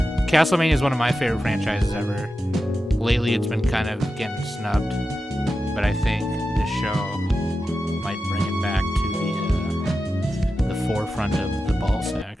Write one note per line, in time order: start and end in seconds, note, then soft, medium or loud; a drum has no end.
0.00 0.28 A#1 medium
0.00 0.34 B3 medium
0.00 0.41 D#4 medium
0.00 0.36 A#4 medium
0.00 0.37 C#5 medium
0.00 0.26 D#5 medium
0.00 0.35 F#5 loud
0.00 closed hi-hat medium
0.18 kick medium
0.18 closed hi-hat soft
0.34 1.60 B3 medium
0.34 0.42 D4 soft
0.34 1.61 A#4 medium
0.34 1.61 C#5 medium
0.34 0.72 D#5 medium
0.34 closed hi-hat medium
0.41 1.64 D#4 medium
0.55 closed hi-hat soft
0.71 0.89 F#5 medium
0.71 kick medium
0.71 closed hi-hat medium
0.71 muted conga soft
0.71 low conga medium
0.90 1.41 F#5 loud
0.90 closed hi-hat medium
1.08 snare loud
1.08 clap medium
1.08 closed hi-hat medium
1.08 high conga medium
1.28 1.42 C#2 medium
1.28 closed hi-hat soft
1.44 1.74 G2 medium
1.44 2.50 G#5 loud
1.44 open hi-hat medium
1.44 high conga medium
1.65 closed hi-hat soft
1.80 2.11 G#2 loud
1.80 2.44 A#2 medium
1.80 2.45 F#4 medium
1.80 2.45 G#4 medium
1.80 1.89 A#4 medium
1.80 kick loud
1.80 closed hi-hat medium
1.80 muted conga soft
1.90 2.49 B4 medium
2.01 closed hi-hat medium
2.18 closed hi-hat medium
2.18 muted conga medium
2.38 2.81 F#2 medium
2.38 closed hi-hat medium
2.53 3.17 A#3 medium
2.53 3.17 F#4 medium
2.53 3.18 G#4 medium
2.53 2.62 C5 medium
2.53 snare loud
2.53 clap medium
2.53 closed hi-hat loud
2.53 high conga medium
2.62 3.22 C#5 loud
2.74 closed hi-hat medium
2.91 3.20 G#2 medium
2.91 kick medium
2.91 closed hi-hat medium
3.10 kick loud
3.10 closed hi-hat medium
3.27 3.57 G#2 medium
3.27 4.53 A#3 medium
3.27 4.53 F#4 medium
3.27 4.53 G#4 medium
3.27 4.54 A#4 medium
3.27 closed hi-hat medium
3.47 closed hi-hat soft
3.64 3.80 E2 medium
3.64 kick medium
3.64 closed hi-hat medium
3.64 muted conga soft
3.64 low conga medium
3.84 closed hi-hat medium
4.01 4.71 F#5 loud
4.01 snare loud
4.01 clap medium
4.01 closed hi-hat medium
4.01 high conga medium
4.20 closed hi-hat medium
4.37 open hi-hat medium
4.37 high conga medium
4.57 closed hi-hat soft
4.73 5.03 B1 medium
4.73 5.37 B3 medium
4.73 5.37 D#4 medium
4.73 5.37 A4 medium
4.73 5.38 C#5 medium
4.73 5.44 F#5 loud
4.73 kick loud
4.73 closed hi-hat medium
4.73 muted conga soft
4.93 closed hi-hat medium
5.10 closed hi-hat medium
5.10 muted conga medium
5.30 5.73 C#2 medium
5.30 closed hi-hat medium
5.46 6.10 B3 medium
5.46 6.10 D#4 medium
5.46 6.11 A4 medium
5.46 6.11 C#5 medium
5.46 5.84 G#5 medium
5.46 snare loud
5.46 clap medium
5.46 closed hi-hat loud
5.46 high conga medium
5.67 closed hi-hat medium
5.84 6.57 A1 medium
5.84 6.18 A5 loud
5.84 kick medium
5.84 closed hi-hat medium
5.84 low conga medium
6.03 kick medium
6.03 closed hi-hat medium
6.19 7.30 B3 medium
6.19 7.30 D#4 medium
6.19 7.31 A4 medium
6.19 7.30 C#5 medium
6.19 6.55 A5 loud
6.19 closed hi-hat medium
6.40 closed hi-hat soft
6.56 6.86 B1 medium
6.56 7.31 B5 loud
6.56 kick medium
6.56 closed hi-hat medium
6.56 muted conga soft
6.56 low conga medium
6.77 closed hi-hat medium
6.94 snare loud
6.94 clap medium
6.94 closed hi-hat medium
6.94 high conga medium
7.13 7.27 F#2 medium
7.13 closed hi-hat medium
7.29 7.59 E2 loud
7.29 8.24 G#3 medium
7.29 8.24 E4 medium
7.29 8.25 F#4 medium
7.29 8.25 C#5 medium
7.29 7.64 G#5 medium
7.29 kick loud
7.29 open hi-hat medium
7.29 high conga medium
7.50 closed hi-hat soft
7.67 7.96 E2 loud
7.67 9.82 C#6 loud
7.67 closed hi-hat medium
7.87 closed hi-hat medium
8.03 closed hi-hat medium
8.03 muted conga medium
8.24 8.77 F#2 medium
8.24 closed hi-hat medium
8.38 9.02 G#3 medium
8.38 9.02 E4 medium
8.38 9.03 F#4 medium
8.38 9.03 G#4 medium
8.38 snare loud
8.38 clap medium
8.38 closed hi-hat loud
8.38 high conga medium
8.61 closed hi-hat medium
8.77 9.06 E2 medium
8.77 kick medium
8.77 closed hi-hat medium
8.96 kick loud
8.96 closed hi-hat medium
9.12 9.42 E3 loud
9.12 10.38 G#3 medium
9.12 10.38 E4 medium
9.12 10.39 F#4 medium
9.12 10.39 C#5 medium
9.12 closed hi-hat medium
9.33 closed hi-hat soft
9.50 9.94 E2 medium
9.50 kick medium
9.50 closed hi-hat medium
9.50 muted conga soft
9.50 low conga medium
9.70 closed hi-hat medium
9.86 10.23 D#5 medium
9.86 snare medium
9.86 clap loud
9.86 closed hi-hat medium
9.86 high conga medium
10.05 10.20 F#2 medium
10.05 closed hi-hat soft
10.22 10.52 A#1 medium
10.22 10.60 E5 medium
10.22 open hi-hat medium
10.22 high conga medium
10.43 kick medium
10.43 closed hi-hat soft
10.58 10.88 B1 loud
10.58 11.22 B3 medium
10.58 10.66 D4 medium
10.58 11.23 A#4 medium
10.58 11.23 C#5 medium
10.58 11.12 F#5 loud
10.58 kick loud
10.58 closed hi-hat medium
10.65 11.25 D#4 medium
10.79 closed hi-hat medium
10.95 closed hi-hat medium
10.95 muted conga medium
11.16 11.58 C#2 medium
11.16 11.69 G#5 loud
11.16 closed hi-hat medium
11.31 11.95 B3 medium
11.31 11.95 D#4 medium
11.31 11.96 A#4 medium
11.31 11.96 C#5 medium
11.31 snare loud
11.31 clap medium
11.31 closed hi-hat loud
11.31 high conga medium
11.53 closed hi-hat medium
11.68 12.22 A#1 medium
11.68 12.03 F#5 medium
11.68 kick medium
11.68 closed hi-hat medium
11.68 low conga medium
11.87 kick loud
11.87 closed hi-hat medium
12.04 12.22 B3 medium
12.04 12.22 D#4 medium
12.04 12.22 A#4 medium
12.04 12.13 C#5 medium
12.04 12.22 D#5 medium
12.04 closed hi-hat medium
12.13 12.22 D#5 medium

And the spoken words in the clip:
Castlevania is one of my favorite franchises ever. Lately, it's been kind of getting snubbed. but I think this show might bring it back to the uh, the forefront of the ball sack.